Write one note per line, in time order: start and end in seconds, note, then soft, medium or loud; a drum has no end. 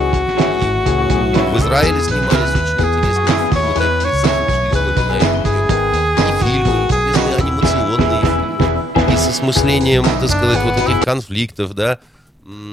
0.00 0.26 C#2 medium
0.00 0.17 E3 medium
0.00 0.18 C#4 medium
0.00 1.63 F#4 medium
0.00 0.18 G#4 loud
0.13 kick medium
0.13 closed hi-hat medium
0.26 0.56 A1 medium
0.26 snare soft
0.37 0.66 E3 medium
0.37 0.66 C#4 medium
0.37 0.48 E4 medium
0.37 0.66 G#4 loud
0.37 0.48 G#4 medium
0.37 0.48 C#5 medium
0.37 0.49 E5 medium
0.37 snare loud
0.37 closed hi-hat medium
0.62 0.82 G#1 medium
0.62 kick medium
0.62 closed hi-hat medium
0.86 1.06 C#2 loud
0.86 1.14 E3 medium
0.86 1.14 C#4 medium
0.86 1.15 G#4 medium
0.86 kick medium
0.86 closed hi-hat medium
0.99 1.10 F#4 medium
1.10 1.51 B1 medium
1.10 1.22 B3 medium
1.10 1.22 G#4 medium
1.10 kick medium
1.10 closed hi-hat medium
1.22 1.45 F#4 medium
1.33 1.63 E3 medium
1.33 1.63 C#4 medium
1.33 1.45 E4 medium
1.33 1.45 G#4 medium
1.33 1.63 B4 medium
1.33 1.45 C#5 medium
1.33 1.45 E5 medium
1.33 snare loud
1.33 closed hi-hat medium
1.47 1.81 G#3 medium
1.47 1.81 E4 medium
1.59 1.79 C#2 medium
1.59 1.87 A4 medium
1.59 kick medium
1.59 snare soft
1.59 closed hi-hat medium
1.72 snare soft
1.82 2.09 E2 medium
1.82 2.11 E3 medium
1.82 2.11 B3 medium
1.82 2.11 G#4 loud
1.82 2.08 G#4 medium
1.82 kick loud
1.82 closed hi-hat medium
1.82 tambourine soft
2.07 2.28 B1 medium
2.07 2.31 B4 medium
2.07 closed hi-hat medium
2.07 tambourine soft
2.21 snare soft
2.30 2.52 C#2 medium
2.30 2.59 E3 medium
2.30 2.59 B3 medium
2.30 2.42 E4 medium
2.30 2.42 G#4 medium
2.30 2.60 G#4 medium
2.30 2.42 B4 medium
2.30 2.85 B4 loud
2.30 2.42 E5 medium
2.30 snare loud
2.30 clap medium
2.30 closed hi-hat medium
2.30 tambourine medium
2.55 2.76 D#2 medium
2.55 kick medium
2.55 closed hi-hat medium
2.55 tambourine soft
2.78 3.03 E2 loud
2.78 3.07 E3 medium
2.78 3.07 B3 medium
2.78 3.08 G#4 medium
2.78 kick medium
2.78 closed hi-hat medium
2.78 tambourine soft
2.83 3.54 G#4 medium
3.03 3.44 F#2 loud
3.03 kick medium
3.03 closed hi-hat medium
3.03 tambourine medium
3.16 3.39 F#4 medium
3.27 3.56 E3 medium
3.27 3.56 B3 medium
3.27 3.38 E4 medium
3.27 3.39 G#4 medium
3.27 3.57 G#4 medium
3.27 3.39 B4 medium
3.27 3.39 E5 medium
3.27 snare loud
3.27 clap medium
3.27 closed hi-hat medium
3.27 tambourine medium
3.39 3.52 B3 medium
3.39 3.51 G#4 medium
3.51 3.72 D#2 medium
3.51 3.63 F#4 medium
3.51 3.76 C#5 loud
3.51 kick medium
3.51 snare soft
3.51 open hi-hat medium
3.51 tambourine soft
3.63 3.87 G#3 medium
3.63 3.87 E4 medium
3.75 4.07 E2 medium
3.75 4.04 E3 loud
3.75 4.05 B3 medium
3.75 4.05 B4 loud
3.75 closed hi-hat loud
3.75 tambourine soft
3.80 4.06 B4 loud
4.00 closed hi-hat medium
4.00 tambourine soft
4.04 4.26 C#5 loud
4.13 4.43 C#2 medium
4.23 4.52 E3 medium
4.23 4.52 B3 medium
4.23 4.35 E4 medium
4.23 4.53 G#4 medium
4.23 4.36 G#4 medium
4.23 4.36 B4 medium
4.23 4.36 E5 medium
4.23 snare loud
4.23 clap medium
4.23 closed hi-hat medium
4.23 tambourine medium
4.28 4.71 C#5 medium
4.48 4.69 B1 medium
4.48 kick medium
4.48 closed hi-hat medium
4.48 tambourine soft
4.71 4.93 C#2 medium
4.71 5.00 E3 medium
4.71 5.01 B3 medium
4.71 5.01 G#4 medium
4.71 kick medium
4.71 closed hi-hat medium
4.71 tambourine soft
4.75 5.17 B4 medium
4.96 5.17 B1 medium
4.96 5.09 D#4 medium
4.96 5.09 B4 medium
4.96 kick medium
4.96 closed hi-hat medium
4.96 tambourine medium
5.10 5.33 B3 medium
5.10 5.32 G#4 medium
5.20 5.42 F#1 medium
5.20 5.49 E3 medium
5.20 5.50 B3 medium
5.20 5.32 E4 medium
5.20 5.32 G#4 medium
5.20 5.50 B4 medium
5.20 5.32 B4 medium
5.20 5.32 E5 medium
5.20 snare loud
5.20 clap medium
5.20 closed hi-hat medium
5.20 tambourine medium
5.33 5.68 G#3 medium
5.33 5.68 E4 medium
5.44 5.65 G1 medium
5.44 6.44 G#4 loud
5.44 kick medium
5.44 closed hi-hat medium
5.44 tambourine soft
5.69 5.90 G#1 loud
5.69 5.98 D#3 medium
5.69 5.98 B3 medium
5.69 5.98 G#4 loud
5.69 kick loud
5.69 closed hi-hat loud
5.93 6.14 D#2 loud
5.93 closed hi-hat medium
5.93 tambourine soft
6.17 6.38 F#1 loud
6.17 6.46 D#3 medium
6.17 6.46 B3 medium
6.17 6.28 D#4 medium
6.17 6.29 G#4 medium
6.17 6.46 G#4 medium
6.17 6.29 B4 medium
6.17 6.29 D#5 medium
6.17 snare loud
6.17 clap medium
6.17 closed hi-hat medium
6.17 tambourine medium
6.41 6.62 G#1 medium
6.41 6.91 F#4 loud
6.41 kick medium
6.41 closed hi-hat medium
6.41 tambourine soft
6.65 6.86 A1 loud
6.65 6.95 D#3 medium
6.65 6.95 B3 medium
6.65 6.95 G#4 medium
6.65 kick medium
6.65 closed hi-hat medium
6.65 tambourine soft
6.89 7.31 B1 medium
6.89 7.17 G#4 loud
6.89 kick medium
6.89 closed hi-hat medium
6.89 tambourine medium
7.14 7.43 D#3 medium
7.14 7.43 B3 medium
7.14 7.25 D#4 medium
7.14 7.42 F#4 medium
7.14 7.25 G#4 medium
7.14 7.44 G#4 medium
7.14 7.26 B4 medium
7.14 7.26 D#5 medium
7.14 snare loud
7.14 clap medium
7.14 closed hi-hat medium
7.14 tambourine medium
7.38 7.59 D#1 medium
7.38 9.09 E4 medium
7.38 kick loud
7.38 closed hi-hat medium
7.62 7.80 E1 medium
7.62 7.79 E3 loud
7.62 7.79 B3 loud
7.62 7.79 E4 loud
7.62 7.79 G#4 loud
7.62 7.80 G#4 loud
7.62 7.80 B4 loud
7.62 7.80 E5 loud
7.62 kick loud
7.62 snare loud
7.62 crash medium
7.98 8.16 E1 medium
7.98 8.15 E3 loud
7.98 8.15 B3 medium
7.98 8.15 E4 medium
7.98 8.16 G#4 medium
7.98 8.16 B4 medium
7.98 8.16 E5 medium
7.98 kick loud
7.98 snare loud
8.22 8.40 E1 loud
8.22 8.39 E3 loud
8.22 8.39 B3 medium
8.22 8.40 E4 loud
8.22 8.40 G#4 loud
8.22 8.40 G#4 medium
8.22 8.40 B4 loud
8.22 8.41 E5 loud
8.22 kick loud
8.22 snare loud
8.59 8.76 E1 medium
8.59 8.76 E3 loud
8.59 8.76 B3 medium
8.59 8.76 E4 loud
8.59 8.77 G#4 loud
8.59 8.77 G#4 medium
8.59 8.77 B4 loud
8.59 8.77 E5 medium
8.59 kick medium
8.59 snare medium
8.95 9.06 E1 loud
8.95 9.06 E3 loud
8.95 9.06 B3 loud
8.95 9.06 E4 medium
8.95 9.06 G#4 medium
8.95 9.07 B4 loud
8.95 9.07 E5 medium
8.95 9.06 G#5 loud
8.95 kick loud
8.95 snare loud
9.07 9.25 E1 medium
9.07 9.24 E3 medium
9.07 9.24 B3 medium
9.07 9.25 B3 loud
9.07 9.24 E4 loud
9.07 9.24 G#4 loud
9.07 9.25 G#4 loud
9.07 9.25 B4 medium
9.07 9.25 E5 medium
9.07 9.25 G#5 medium
9.07 kick medium
9.07 snare loud
9.07 crash medium
9.55 9.87 E1 medium
9.55 9.85 E3 loud
9.55 9.85 B3 loud
9.55 9.85 G#4 loud
9.55 kick loud
9.55 closed hi-hat loud
9.81 closed hi-hat medium
9.81 tambourine soft
9.92 10.23 B1 medium
10.04 10.33 E3 medium
10.04 10.33 B3 medium
10.04 10.33 D#4 loud
10.04 10.15 E4 medium
10.04 10.16 G#4 medium
10.04 10.16 B4 medium
10.04 10.16 E5 medium
10.04 snare loud
10.04 clap medium
10.04 closed hi-hat medium
10.04 tambourine medium
10.29 10.50 F#1 medium
10.29 10.57 D4 loud
10.29 kick medium
10.29 closed hi-hat medium
10.29 tambourine medium
10.52 10.84 G#1 medium
10.52 10.67 E3 medium
10.52 10.68 B3 medium
10.52 10.89 B3 loud
10.52 10.68 G#4 medium
10.52 closed hi-hat medium
10.52 tambourine soft
10.76 10.91 E3 medium
10.76 10.92 B3 medium
10.76 10.90 D#4 medium
10.76 10.92 F#4 medium
10.76 10.89 B4 medium
10.76 closed hi-hat medium
10.76 tambourine medium
10.87 10.99 F#1 medium
10.87 11.04 B3 medium
10.87 11.04 E4 medium
10.87 11.04 G#4 medium
11.01 11.04 E3 medium
11.01 11.04 E4 medium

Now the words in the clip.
И у- в Израиле снимались очень интересные фильмы такие с размышлизмами на эту тему. И фильмы, и чудесные анимационные фильмы, и с осмыслением, так сказать, вот этих конфликтов, да.